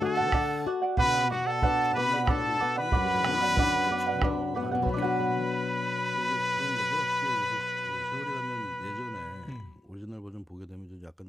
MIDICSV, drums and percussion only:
0, 0, Header, 1, 2, 480
1, 0, Start_track
1, 0, Key_signature, 2, "minor"
1, 0, Tempo, 647948
1, 729, Time_signature, 3, 2, 24, 8
1, 8286, End_track
2, 0, Start_track
2, 0, Title_t, "Bombo"
2, 121, Note_on_c, 9, 37, 26
2, 195, Note_off_c, 9, 37, 0
2, 240, Note_on_c, 9, 37, 84
2, 240, Note_on_c, 9, 43, 74
2, 314, Note_off_c, 9, 37, 0
2, 314, Note_off_c, 9, 43, 0
2, 721, Note_on_c, 9, 43, 79
2, 795, Note_off_c, 9, 43, 0
2, 1203, Note_on_c, 9, 37, 24
2, 1203, Note_on_c, 9, 43, 77
2, 1277, Note_off_c, 9, 37, 0
2, 1277, Note_off_c, 9, 43, 0
2, 1563, Note_on_c, 9, 37, 28
2, 1637, Note_off_c, 9, 37, 0
2, 1685, Note_on_c, 9, 37, 82
2, 1685, Note_on_c, 9, 43, 84
2, 1759, Note_off_c, 9, 37, 0
2, 1759, Note_off_c, 9, 43, 0
2, 2163, Note_on_c, 9, 37, 25
2, 2163, Note_on_c, 9, 43, 83
2, 2237, Note_off_c, 9, 37, 0
2, 2237, Note_off_c, 9, 43, 0
2, 2404, Note_on_c, 9, 37, 87
2, 2478, Note_off_c, 9, 37, 0
2, 2526, Note_on_c, 9, 37, 26
2, 2600, Note_off_c, 9, 37, 0
2, 2645, Note_on_c, 9, 43, 85
2, 2720, Note_off_c, 9, 43, 0
2, 3123, Note_on_c, 9, 37, 83
2, 3123, Note_on_c, 9, 43, 81
2, 3197, Note_off_c, 9, 37, 0
2, 3197, Note_off_c, 9, 43, 0
2, 3599, Note_on_c, 9, 43, 59
2, 3673, Note_off_c, 9, 43, 0
2, 8286, End_track
0, 0, End_of_file